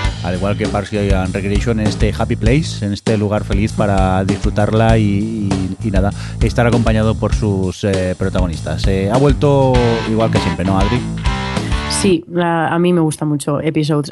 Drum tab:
CC |x---------------|----------------|----------------|----------------|
HH |--o-o-o-o-o-o-o-|o-o-o-o-o-o-o-o-|o-o-o-o-o-o-o-o-|o-o-o-o-o-o-o-o-|
SD |----o-------o---|----o-------o--o|----o-------o---|----o-------o--o|
BD |o------o--o--o--|o------o--o--o--|o------o--o--o--|o------o--o--o--|

CC |----------------|
HH |o-o-o-o-o-o-o-o-|
SD |----o-------o---|
BD |o------o--o--o--|